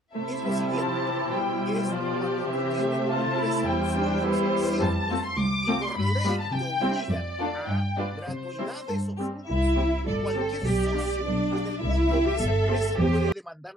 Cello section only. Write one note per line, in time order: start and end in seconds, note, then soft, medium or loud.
0.14 1.27 C3 soft
1.32 2.49 B2 soft
2.49 3.63 C3 soft
3.65 4.81 E2 soft
4.81 5.26 F2 medium
5.39 5.84 C2 medium
5.95 6.41 G2 medium
6.53 6.98 C3 medium
7.10 7.56 F2 medium
7.68 8.16 G2 soft
8.28 8.76 C3 soft
8.88 9.36 G2 soft
9.48 10.03 E4 medium
10.07 10.65 A4 medium
10.65 11.24 G4 medium
11.25 11.81 D4 medium
11.83 12.25 E4 medium
12.26 12.41 G4 medium
12.41 12.98 A4 medium
12.97 13.32 G4 medium